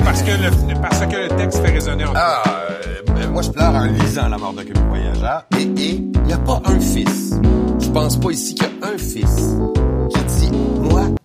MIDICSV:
0, 0, Header, 1, 4, 480
1, 0, Start_track
1, 0, Tempo, 769231
1, 1045, Time_signature, 4, 2, 24, 8
1, 6971, End_track
2, 0, Start_track
2, 0, Title_t, "FM electric piano"
2, 0, Program_c, 0, 5
2, 0, Control_c, 0, 64, 127
2, 0, Note_on_c, 0, 59, 72
2, 0, Note_on_c, 0, 62, 54
2, 0, Note_on_c, 0, 66, 60
2, 0, Note_on_c, 0, 68, 72
2, 0, Note_on_c, 0, 78, 63
2, 0, Note_on_c, 0, 80, 67
2, 77, Note_off_c, 0, 78, 0
2, 80, Note_off_c, 0, 80, 0
2, 80, Note_on_c, 0, 80, 70
2, 447, Note_off_c, 0, 80, 0
2, 467, Note_on_c, 0, 78, 56
2, 553, Note_off_c, 0, 78, 0
2, 559, Note_on_c, 0, 74, 71
2, 561, Note_on_c, 0, 78, 70
2, 565, Note_off_c, 0, 74, 0
2, 565, Note_on_c, 0, 74, 60
2, 704, Note_off_c, 0, 78, 0
2, 707, Note_off_c, 0, 74, 0
2, 716, Note_on_c, 0, 74, 64
2, 720, Note_on_c, 0, 71, 53
2, 801, Note_off_c, 0, 74, 0
2, 804, Note_off_c, 0, 71, 0
2, 806, Note_on_c, 0, 73, 62
2, 947, Note_off_c, 0, 73, 0
2, 954, Note_on_c, 0, 71, 65
2, 955, Note_off_c, 0, 68, 0
2, 955, Note_on_c, 0, 68, 55
2, 1053, Note_off_c, 0, 59, 0
2, 1053, Control_c, 0, 64, 0
2, 1054, Note_off_c, 0, 66, 0
2, 1057, Note_off_c, 0, 62, 0
2, 1178, Control_c, 0, 64, 127
2, 1182, Note_off_c, 0, 68, 0
2, 1182, Note_off_c, 0, 71, 0
2, 2240, Note_on_c, 0, 57, 72
2, 2245, Note_on_c, 0, 61, 63
2, 2251, Note_on_c, 0, 64, 69
2, 2260, Note_on_c, 0, 68, 80
2, 2428, Note_off_c, 0, 57, 0
2, 2431, Note_off_c, 0, 61, 0
2, 2433, Note_off_c, 0, 64, 0
2, 2438, Note_off_c, 0, 68, 0
2, 2974, Control_c, 0, 64, 0
2, 3080, Control_c, 0, 64, 127
2, 3438, Note_on_c, 0, 55, 65
2, 3445, Note_on_c, 0, 59, 67
2, 3455, Note_on_c, 0, 61, 63
2, 3459, Note_on_c, 0, 66, 77
2, 3627, Note_off_c, 0, 55, 0
2, 3631, Note_off_c, 0, 59, 0
2, 3635, Note_off_c, 0, 61, 0
2, 3637, Note_off_c, 0, 66, 0
2, 4154, Note_on_c, 0, 55, 77
2, 4162, Note_on_c, 0, 59, 72
2, 4167, Note_on_c, 0, 61, 74
2, 4173, Note_on_c, 0, 64, 92
2, 4519, Note_off_c, 0, 55, 0
2, 4523, Note_off_c, 0, 59, 0
2, 4525, Note_off_c, 0, 61, 0
2, 4528, Note_off_c, 0, 64, 0
2, 4632, Note_on_c, 0, 57, 86
2, 4641, Note_on_c, 0, 60, 75
2, 4647, Note_on_c, 0, 63, 73
2, 4653, Note_on_c, 0, 66, 89
2, 4654, Control_c, 0, 64, 0
2, 4751, Control_c, 0, 64, 127
2, 5446, Note_off_c, 0, 57, 0
2, 5451, Note_off_c, 0, 60, 0
2, 5454, Note_off_c, 0, 63, 0
2, 5457, Note_off_c, 0, 66, 0
2, 5848, Note_on_c, 0, 66, 70
2, 5853, Note_on_c, 0, 63, 61
2, 5988, Note_off_c, 0, 66, 0
2, 5991, Note_off_c, 0, 63, 0
2, 5991, Note_on_c, 0, 69, 79
2, 5998, Note_on_c, 0, 66, 70
2, 6079, Note_off_c, 0, 69, 0
2, 6083, Note_off_c, 0, 66, 0
2, 6086, Note_on_c, 0, 71, 64
2, 6227, Note_off_c, 0, 71, 0
2, 6233, Note_on_c, 0, 69, 59
2, 6237, Note_on_c, 0, 66, 54
2, 6334, Control_c, 0, 64, 0
2, 6428, Control_c, 0, 64, 127
2, 6462, Note_off_c, 0, 69, 0
2, 6464, Note_off_c, 0, 66, 0
2, 6553, Note_on_c, 0, 57, 64
2, 6558, Note_on_c, 0, 61, 59
2, 6568, Note_on_c, 0, 64, 62
2, 6575, Note_on_c, 0, 68, 66
2, 6745, Note_off_c, 0, 57, 0
2, 6747, Note_off_c, 0, 61, 0
2, 6752, Note_off_c, 0, 64, 0
2, 6755, Note_off_c, 0, 68, 0
2, 6792, Note_on_c, 0, 57, 65
2, 6797, Note_on_c, 0, 61, 72
2, 6806, Note_on_c, 0, 64, 75
2, 6813, Control_c, 0, 64, 0
2, 6813, Note_on_c, 0, 68, 86
2, 6910, Control_c, 0, 64, 127
2, 6971, Note_off_c, 0, 57, 0
2, 6971, Note_off_c, 0, 61, 0
2, 6971, Note_off_c, 0, 64, 0
2, 6971, Note_off_c, 0, 68, 0
2, 6971, End_track
3, 0, Start_track
3, 0, Title_t, "Analog synth bass"
3, 0, Program_c, 1, 38
3, 8, Note_on_c, 1, 42, 90
3, 332, Note_on_c, 1, 38, 95
3, 342, Note_off_c, 1, 42, 0
3, 522, Note_off_c, 1, 38, 0
3, 579, Note_on_c, 1, 40, 91
3, 693, Note_off_c, 1, 40, 0
3, 813, Note_on_c, 1, 42, 90
3, 930, Note_off_c, 1, 42, 0
3, 963, Note_on_c, 1, 40, 87
3, 1032, Note_off_c, 1, 40, 0
3, 1051, Note_on_c, 1, 30, 115
3, 1360, Note_off_c, 1, 30, 0
3, 1780, Note_on_c, 1, 33, 46
3, 1836, Note_off_c, 1, 33, 0
3, 1928, Note_on_c, 1, 33, 91
3, 2188, Note_off_c, 1, 33, 0
3, 2255, Note_on_c, 1, 32, 108
3, 2563, Note_off_c, 1, 32, 0
3, 2971, Note_on_c, 1, 33, 103
3, 3280, Note_off_c, 1, 33, 0
3, 3688, Note_on_c, 1, 35, 52
3, 3747, Note_off_c, 1, 35, 0
3, 3844, Note_on_c, 1, 35, 105
3, 4105, Note_off_c, 1, 35, 0
3, 4174, Note_on_c, 1, 31, 97
3, 4363, Note_off_c, 1, 31, 0
3, 4564, Note_on_c, 1, 33, 73
3, 4633, Note_off_c, 1, 33, 0
3, 4649, Note_on_c, 1, 35, 106
3, 5152, Note_off_c, 1, 35, 0
3, 5619, Note_on_c, 1, 33, 50
3, 5675, Note_off_c, 1, 33, 0
3, 5766, Note_on_c, 1, 33, 102
3, 6027, Note_off_c, 1, 33, 0
3, 6094, Note_on_c, 1, 36, 99
3, 6283, Note_off_c, 1, 36, 0
3, 6335, Note_on_c, 1, 35, 101
3, 6810, Note_on_c, 1, 30, 106
3, 6819, Note_off_c, 1, 35, 0
3, 6971, Note_off_c, 1, 30, 0
3, 6971, End_track
4, 0, Start_track
4, 0, Title_t, "Drums"
4, 0, Note_on_c, 9, 36, 96
4, 62, Note_off_c, 9, 36, 0
4, 87, Note_on_c, 9, 42, 82
4, 149, Note_off_c, 9, 42, 0
4, 325, Note_on_c, 9, 42, 63
4, 328, Note_on_c, 9, 36, 96
4, 387, Note_off_c, 9, 42, 0
4, 391, Note_off_c, 9, 36, 0
4, 470, Note_on_c, 9, 42, 32
4, 532, Note_off_c, 9, 42, 0
4, 566, Note_on_c, 9, 42, 78
4, 573, Note_on_c, 9, 38, 103
4, 575, Note_on_c, 9, 39, 76
4, 629, Note_off_c, 9, 42, 0
4, 636, Note_off_c, 9, 38, 0
4, 637, Note_off_c, 9, 39, 0
4, 807, Note_on_c, 9, 42, 59
4, 870, Note_off_c, 9, 42, 0
4, 953, Note_on_c, 9, 42, 31
4, 964, Note_on_c, 9, 38, 31
4, 1015, Note_off_c, 9, 42, 0
4, 1026, Note_off_c, 9, 38, 0
4, 1043, Note_on_c, 9, 36, 112
4, 1044, Note_on_c, 9, 42, 94
4, 1105, Note_off_c, 9, 36, 0
4, 1107, Note_off_c, 9, 42, 0
4, 1286, Note_on_c, 9, 42, 68
4, 1349, Note_off_c, 9, 42, 0
4, 1521, Note_on_c, 9, 42, 83
4, 1533, Note_on_c, 9, 38, 99
4, 1535, Note_on_c, 9, 39, 92
4, 1584, Note_off_c, 9, 42, 0
4, 1596, Note_off_c, 9, 38, 0
4, 1597, Note_off_c, 9, 39, 0
4, 1679, Note_on_c, 9, 38, 44
4, 1741, Note_off_c, 9, 38, 0
4, 1763, Note_on_c, 9, 42, 70
4, 1826, Note_off_c, 9, 42, 0
4, 1914, Note_on_c, 9, 42, 35
4, 1921, Note_on_c, 9, 36, 84
4, 1977, Note_off_c, 9, 42, 0
4, 1984, Note_off_c, 9, 36, 0
4, 2012, Note_on_c, 9, 42, 83
4, 2075, Note_off_c, 9, 42, 0
4, 2250, Note_on_c, 9, 36, 78
4, 2251, Note_on_c, 9, 42, 66
4, 2313, Note_off_c, 9, 36, 0
4, 2313, Note_off_c, 9, 42, 0
4, 2493, Note_on_c, 9, 42, 76
4, 2499, Note_on_c, 9, 38, 98
4, 2501, Note_on_c, 9, 39, 84
4, 2555, Note_off_c, 9, 42, 0
4, 2562, Note_off_c, 9, 38, 0
4, 2564, Note_off_c, 9, 39, 0
4, 2632, Note_on_c, 9, 36, 65
4, 2695, Note_off_c, 9, 36, 0
4, 2733, Note_on_c, 9, 46, 43
4, 2795, Note_off_c, 9, 46, 0
4, 2875, Note_on_c, 9, 42, 31
4, 2938, Note_off_c, 9, 42, 0
4, 2964, Note_on_c, 9, 36, 94
4, 2966, Note_on_c, 9, 42, 96
4, 3027, Note_off_c, 9, 36, 0
4, 3029, Note_off_c, 9, 42, 0
4, 3210, Note_on_c, 9, 42, 58
4, 3272, Note_off_c, 9, 42, 0
4, 3443, Note_on_c, 9, 42, 76
4, 3455, Note_on_c, 9, 38, 103
4, 3456, Note_on_c, 9, 39, 86
4, 3505, Note_off_c, 9, 42, 0
4, 3517, Note_off_c, 9, 38, 0
4, 3519, Note_off_c, 9, 39, 0
4, 3598, Note_on_c, 9, 38, 44
4, 3660, Note_off_c, 9, 38, 0
4, 3687, Note_on_c, 9, 42, 65
4, 3749, Note_off_c, 9, 42, 0
4, 3832, Note_on_c, 9, 42, 37
4, 3839, Note_on_c, 9, 36, 84
4, 3894, Note_off_c, 9, 42, 0
4, 3901, Note_off_c, 9, 36, 0
4, 3928, Note_on_c, 9, 42, 81
4, 3991, Note_off_c, 9, 42, 0
4, 4163, Note_on_c, 9, 42, 71
4, 4167, Note_on_c, 9, 36, 80
4, 4225, Note_off_c, 9, 42, 0
4, 4229, Note_off_c, 9, 36, 0
4, 4404, Note_on_c, 9, 42, 78
4, 4411, Note_on_c, 9, 38, 104
4, 4413, Note_on_c, 9, 39, 78
4, 4467, Note_off_c, 9, 42, 0
4, 4474, Note_off_c, 9, 38, 0
4, 4475, Note_off_c, 9, 39, 0
4, 4643, Note_on_c, 9, 36, 107
4, 4647, Note_on_c, 9, 46, 45
4, 4705, Note_off_c, 9, 36, 0
4, 4710, Note_off_c, 9, 46, 0
4, 4792, Note_on_c, 9, 42, 33
4, 4854, Note_off_c, 9, 42, 0
4, 4882, Note_on_c, 9, 42, 102
4, 4945, Note_off_c, 9, 42, 0
4, 5130, Note_on_c, 9, 42, 63
4, 5193, Note_off_c, 9, 42, 0
4, 5361, Note_on_c, 9, 42, 72
4, 5373, Note_on_c, 9, 38, 104
4, 5375, Note_on_c, 9, 39, 89
4, 5423, Note_off_c, 9, 42, 0
4, 5435, Note_off_c, 9, 38, 0
4, 5437, Note_off_c, 9, 39, 0
4, 5521, Note_on_c, 9, 38, 43
4, 5583, Note_off_c, 9, 38, 0
4, 5604, Note_on_c, 9, 42, 77
4, 5667, Note_off_c, 9, 42, 0
4, 5752, Note_on_c, 9, 42, 32
4, 5759, Note_on_c, 9, 36, 93
4, 5815, Note_off_c, 9, 42, 0
4, 5821, Note_off_c, 9, 36, 0
4, 5850, Note_on_c, 9, 42, 79
4, 5912, Note_off_c, 9, 42, 0
4, 6085, Note_on_c, 9, 42, 63
4, 6088, Note_on_c, 9, 36, 88
4, 6148, Note_off_c, 9, 42, 0
4, 6151, Note_off_c, 9, 36, 0
4, 6328, Note_on_c, 9, 42, 74
4, 6335, Note_on_c, 9, 38, 98
4, 6337, Note_on_c, 9, 39, 80
4, 6391, Note_off_c, 9, 42, 0
4, 6398, Note_off_c, 9, 38, 0
4, 6399, Note_off_c, 9, 39, 0
4, 6471, Note_on_c, 9, 36, 76
4, 6533, Note_off_c, 9, 36, 0
4, 6570, Note_on_c, 9, 46, 46
4, 6633, Note_off_c, 9, 46, 0
4, 6713, Note_on_c, 9, 42, 28
4, 6775, Note_off_c, 9, 42, 0
4, 6803, Note_on_c, 9, 42, 89
4, 6804, Note_on_c, 9, 36, 110
4, 6865, Note_off_c, 9, 42, 0
4, 6866, Note_off_c, 9, 36, 0
4, 6971, End_track
0, 0, End_of_file